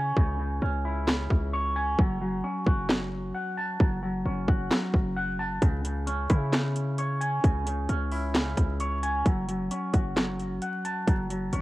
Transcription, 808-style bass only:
0.00 0.12 C#3 loud
0.17 0.60 C#2 loud
0.62 1.27 C#2 loud
1.30 1.96 C#2 loud
1.98 2.42 F#1 loud
2.66 3.32 F#1 loud
3.80 4.24 F#1 loud
4.26 4.47 F#1 loud
4.48 4.70 F#1 loud
4.94 5.59 F#1 loud
5.62 6.27 C#2 loud
6.30 7.40 C#3 loud
7.44 7.87 C#2 loud
7.89 8.55 C#2 loud
8.57 9.23 C#2 loud
9.26 9.69 F#1 loud
9.94 10.59 F#1 loud
11.07 11.51 F#1 loud
11.53 11.61 F#1 loud

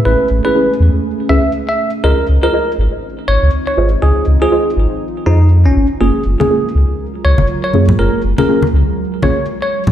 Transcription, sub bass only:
0.06 0.16 A1 loud
0.30 0.41 A1 medium
0.80 0.90 E2 loud
1.29 1.40 C#2 medium
2.04 2.14 C#2 loud
2.29 2.39 C#2 medium
2.78 2.89 G#1 loud
3.28 3.38 G#1 medium
3.43 3.50 C#2 medium
3.77 3.96 G#1 medium
4.02 4.13 C#2 loud
4.27 4.37 C#2 medium
4.77 4.87 G#1 loud
5.26 5.67 F2 medium
5.66 5.73 G#1 medium
5.76 5.86 G#1 medium
6.01 6.11 F#1 loud
6.25 6.36 F#1 medium
6.75 6.85 C#2 loud
7.25 7.35 C#2 medium
7.39 7.46 F#1 medium
7.74 7.93 F#2 medium
7.99 8.09 F#1 loud
8.24 8.34 F#1 medium
8.73 8.84 C#2 loud
9.23 9.33 A#1 medium

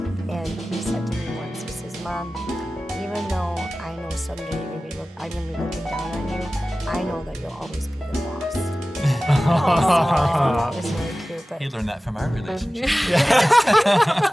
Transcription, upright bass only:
0.05 0.44 F#2 loud
0.46 0.85 G#2 loud
0.85 1.25 A#2 loud
1.26 1.66 B2 medium
1.68 2.06 B1 medium
2.07 2.46 C#2 medium
2.49 2.61 D2 medium
2.62 2.75 B1 medium
2.76 2.88 A1 medium
2.89 3.28 F#2 loud
3.30 3.69 E2 medium
3.70 4.09 D2 medium
4.10 4.34 C#2 medium
4.37 muted upright bass stroke soft
4.51 4.90 A2 medium
4.92 5.30 F#2 medium
5.32 5.71 C#2 medium
5.72 6.11 A1 medium
6.13 6.52 F#1 medium
6.52 6.92 G#1 medium
6.93 7.06 A1 medium
7.06 7.19 F#1 medium
7.20 7.32 D1 medium
7.32 7.58 B1 medium
7.59 muted upright bass stroke soft
7.72 8.12 C#2 loud
8.13 8.53 D2 medium
8.53 8.93 F#2 medium
8.95 9.34 E2 medium
9.36 9.75 F#2 loud
9.75 10.15 D#2 medium
10.16 10.55 F2 loud
10.56 10.96 G2 medium
11.81 12.04 F#2 medium
12.05 12.18 A2 medium
12.20 12.32 A#2 medium
12.33 12.48 D#3 medium
12.48 12.60 F#3 medium
12.61 12.85 A#3 loud
12.86 12.99 G#3 medium
13.02 13.25 F#3 medium
13.26 13.35 F3 medium

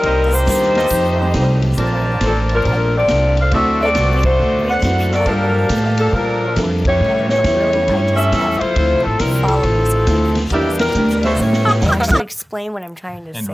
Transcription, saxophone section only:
0.00 0.34 G3 medium
0.00 0.34 C4 medium
0.00 0.32 D#4 medium
0.00 0.34 A#4 medium
0.33 0.92 A#3 medium
0.33 1.64 D#4 medium
0.33 1.64 G4 medium
0.33 1.64 C5 medium
2.26 2.38 F3 medium
2.26 2.38 C4 medium
2.26 2.38 D4 medium
2.26 2.38 A4 medium
2.55 2.93 F3 medium
2.55 2.93 C4 medium
2.55 2.94 D4 medium
2.55 2.94 A#4 medium
2.96 3.36 C4 medium
2.96 3.36 F4 medium
2.96 3.36 A4 medium
2.96 3.37 D5 medium
3.41 3.55 D4 medium
3.41 3.53 A4 medium
3.41 3.55 C5 medium
3.41 3.54 F5 medium
3.54 3.80 C4 medium
3.54 3.80 F#4 medium
3.54 3.80 A4 medium
3.54 3.80 E5 medium
3.83 4.23 C4 medium
3.83 4.23 F#4 medium
3.83 4.23 A4 medium
3.83 4.23 D5 medium
4.25 4.66 A3 medium
4.25 4.66 D4 medium
4.25 4.66 F#4 medium
4.25 4.66 C5 medium
4.70 5.10 D4 medium
4.70 5.10 A4 medium
4.70 5.10 C5 medium
4.70 5.10 F#5 medium
5.12 5.28 C4 medium
5.12 5.28 F#4 medium
5.12 5.25 A4 medium
5.12 5.27 D5 medium
5.26 5.71 F3 medium
5.26 5.71 D4 medium
5.26 5.71 A4 medium
5.26 5.71 A#4 medium
5.99 6.13 F3 medium
5.99 6.14 A#3 medium
5.99 6.12 D4 medium
5.99 6.14 A4 medium
6.13 6.58 F3 medium
6.13 6.58 D4 medium
6.13 6.58 A4 medium
6.13 6.58 A#4 medium
6.88 7.28 A3 medium
6.88 7.29 E4 medium
6.88 7.29 G4 medium
6.88 7.28 C#5 medium
7.30 8.14 A3 medium
7.30 8.14 E4 medium
7.30 8.14 G4 medium
7.30 8.14 C#5 medium
8.16 8.58 C#4 medium
8.16 8.58 G4 medium
8.16 8.58 A4 medium
8.16 8.58 E5 medium
8.58 9.03 A3 medium
8.58 9.02 E4 medium
8.58 9.04 F4 medium
8.58 9.04 C5 loud
9.03 9.20 F3 medium
9.03 9.18 C4 medium
9.03 9.19 E4 medium
9.03 9.20 A4 medium
9.19 9.49 G3 medium
9.19 9.47 C4 medium
9.19 9.47 E4 medium
9.19 9.49 A#4 medium
9.48 10.43 F3 medium
9.48 10.43 C4 medium
9.48 10.43 E4 medium
9.48 10.43 A4 medium
10.50 10.80 E3 medium
10.50 10.80 A#3 medium
10.50 10.79 D4 medium
10.50 10.52 F#4 medium
10.50 10.80 G4 medium
10.80 11.21 G3 medium
10.80 11.21 D4 medium
10.80 11.21 E4 medium
10.80 11.21 A#4 medium
11.25 11.39 A3 medium
11.25 11.40 D4 medium
11.25 11.39 F4 medium
11.25 11.39 C5 medium
11.40 11.83 A3 medium
11.40 11.83 E4 medium
11.40 11.83 G4 medium
11.40 11.83 C#5 medium

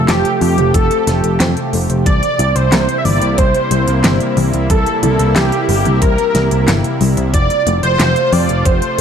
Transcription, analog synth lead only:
0.09 0.39 G4 loud
0.41 0.72 G4 loud
0.74 1.36 A4 loud
2.06 2.57 D5 loud
2.55 2.98 C5 loud
2.98 3.06 E5 medium
3.05 3.39 D5 loud
3.38 4.37 C5 loud
4.70 5.01 A4 medium
5.03 5.34 A4 medium
5.36 5.67 G4 medium
5.69 6.00 G4 loud
6.02 6.64 A#4 loud
7.34 7.80 D5 loud
7.83 8.34 C5 loud
8.32 8.67 D5 loud
8.65 9.00 C5 loud

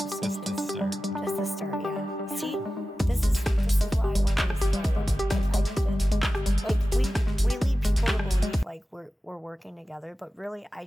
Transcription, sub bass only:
3.12 3.22 G1 medium
3.23 3.34 G1 loud
3.58 3.69 G1 medium
3.69 3.81 G1 loud
4.04 4.15 G1 medium
4.15 4.26 G1 loud
4.27 4.38 G1 medium
4.50 4.61 G1 medium
4.61 4.73 G1 loud
4.96 5.07 G1 medium
5.08 5.19 G1 loud
5.42 5.53 G1 medium
5.54 5.65 G1 loud
5.89 5.99 G1 medium
6.00 6.11 G1 loud
6.12 6.23 G1 medium
6.35 6.46 G1 medium
6.46 6.58 G1 loud
6.81 6.92 G1 medium
6.92 7.04 G1 loud
7.27 7.38 G1 medium
7.39 7.50 G1 loud
7.73 7.84 G1 medium
7.85 7.96 G1 loud
7.96 8.08 G1 medium
8.19 8.30 G1 medium
8.31 8.42 G1 loud

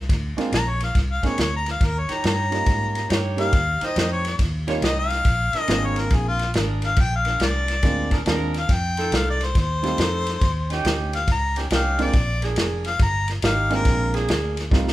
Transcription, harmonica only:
0.55 0.70 A#5 loud
0.69 0.82 C#5 medium
0.84 0.96 F5 medium
1.12 1.28 F5 medium
1.26 1.39 C#5 medium
1.41 1.54 C#5 medium
1.56 1.68 A#5 medium
1.71 1.87 F5 medium
1.85 2.00 A#4 medium
1.99 2.14 C#5 medium
2.13 2.25 A#5 medium
2.27 3.09 A#5 medium
3.40 3.86 F5 loud
3.85 3.97 D#5 medium
3.99 4.12 D#5 medium
4.12 4.35 C#5 medium
4.85 4.98 D#5 medium
4.99 5.61 F5 loud
5.61 5.87 D#5 loud
5.85 6.01 C#5 medium
6.00 6.16 A#4 medium
6.14 6.27 G#4 medium
6.28 6.50 F4 loud
6.86 6.99 F5 medium
7.00 7.13 G5 loud
7.16 7.45 F5 medium
7.44 8.26 D5 loud
8.59 8.74 F5 medium
8.73 9.13 G5 medium
9.16 9.28 F5 medium
9.30 9.46 D5 medium
9.44 9.57 C5 medium
9.59 10.83 C5 loud
11.16 11.29 F5 medium
11.31 11.57 A#5 medium
11.74 12.04 F5 medium
12.02 12.43 D5 medium
12.88 13.01 F5 medium
13.02 13.29 A#5 medium
13.45 13.72 F5 medium
13.75 14.15 A#4 loud

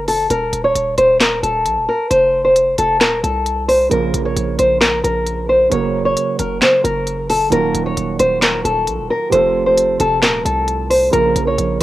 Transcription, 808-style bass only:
0.00 0.28 F#1 loud
0.30 0.52 D#1 loud
0.53 0.74 D#1 loud
0.75 0.97 D#1 loud
0.98 1.41 D#1 loud
1.43 1.67 D#1 loud
1.66 1.78 A#1 loud
1.77 1.88 D#1 loud
2.11 2.76 F1 loud
2.78 3.02 F1 loud
3.01 3.22 D#1 loud
3.23 3.88 C2 loud
3.91 4.13 A#1 loud
4.14 4.35 A#1 loud
4.36 4.58 A#1 loud
4.59 5.02 A#1 loud
5.04 5.69 A#1 loud
5.72 6.15 F#1 loud
6.39 6.61 F#1 loud
6.84 7.49 F#1 loud
7.52 7.74 D#1 loud
7.75 7.96 D#1 loud
7.97 8.19 D#1 loud
8.20 8.63 D#1 loud
8.65 8.89 D#1 loud
8.87 9.00 A#1 loud
8.99 9.09 D#1 loud
9.32 9.97 F1 loud
10.00 10.24 F1 loud
10.23 10.44 D#1 medium
10.45 11.10 C2 loud
11.13 11.35 A#1 loud
11.36 11.57 A#1 loud
11.58 11.80 A#1 loud

